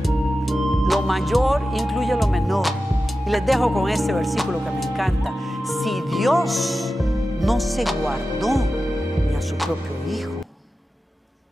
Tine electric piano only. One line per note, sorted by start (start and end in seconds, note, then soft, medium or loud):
0.03 0.42 C3 medium
0.03 0.43 G3 medium
0.03 0.43 D4 medium
0.03 0.44 D#4 medium
0.08 0.44 A#4 medium
0.47 1.99 C3 medium
0.47 2.00 G3 medium
0.47 2.00 D4 medium
0.47 2.01 D#4 medium
0.51 2.01 A#4 medium
3.51 3.90 C3 medium
3.51 3.90 G3 medium
3.51 3.91 D4 medium
3.51 3.91 D#4 medium
3.55 3.92 A#4 medium
3.94 5.47 C3 medium
3.94 5.47 G3 medium
3.94 5.48 D4 medium
3.94 5.48 D#4 medium
3.99 5.49 A#4 medium
5.69 6.53 C#3 medium
5.69 6.22 A#4 medium
6.12 6.89 C3 medium
6.12 6.89 G3 medium
6.12 6.90 C#4 medium
6.12 6.91 E4 medium
6.16 6.22 G#4 medium
6.23 6.94 A#4 medium
6.56 6.78 F4 medium
6.56 6.76 C#5 loud
7.00 8.27 G3 medium
7.00 8.27 G#3 soft
7.00 8.27 A#3 soft
7.00 7.42 D#4 medium
7.00 7.45 C5 loud
7.43 7.85 F4 medium
7.43 7.88 D5 loud
7.87 8.29 G4 medium
7.87 8.27 D#5 medium
8.30 8.72 D#4 medium
8.30 8.75 C5 loud
8.73 10.01 D#4 medium
8.73 10.00 A#4 medium
10.04 10.43 C4 medium
10.04 10.43 G#4 medium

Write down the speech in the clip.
Lo mayor incluye lo menor. Y les dejo con este versículo que me encanta. Si Dios no se guardó ni a su propio Hijo,